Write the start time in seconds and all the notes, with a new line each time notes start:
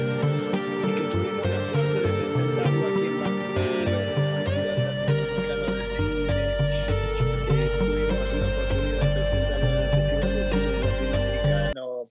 Already playing: C3 G3 A#3 D4 A#4 A5
0.23 D3 A4
0.53 G3 G4
0.83 G3 A4
1.14 G2
1.44 G2 C5
1.74 D3 A#4
2.05 G2 A4
2.35 C3
2.65 D3 G4
2.95 G3
3.26 G3 G4
3.56 G2 C5
3.86 G2 D5
4.17 D3
4.47 G1 G2 G3 G4 D5 G5
4.67 D4
4.77 C3
5.08 D3 A#4
5.35 G3 A5
5.57 A#3
5.68 G3 A#4
5.98 G2
6.29 G2 D5
6.59 D3
6.89 G2 A4
7.20 C3
7.50 D3 A#4
7.80 G3
8.10 G3 C5
8.41 G2
8.71 G2 C5
9.01 D3 D5
9.32 G2
9.62 C3
9.93 D3
10.22 G3 C5
10.43 C5
10.53 G3 A#4
10.83 G2 C5
11.13 G2 D5
11.44 D3